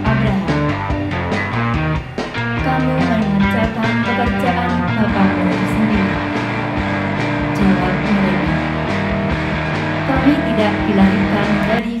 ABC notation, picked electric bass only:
X:1
M:4/4
L:1/8
Q:1/4=143
K:Gm
V:1 name="Picked electric bass" clef=bass
C,, z D,, G,,, G,,, F,,, G,,, B,,, | E,, z2 B,, E,,2 F,, E,, | G,, z B,, G,,2 F,,2 B,, | G,,,2 B,,,2 G,,,2 B,,,2 |
G,,,2 B,,,2 C,,2 D,,2 | E,,2 G,,2 E,,2 G,,2 | E,,2 G,,2 G,,2 D,,2 |]